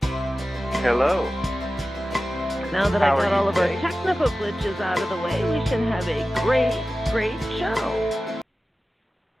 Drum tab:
HH |xxxxxxxx|xxxxxxxx|xxxxxxxx|
SD |--r---r-|--r---r-|--r---r-|
BD |o---oo--|o---oo--|o---oo--|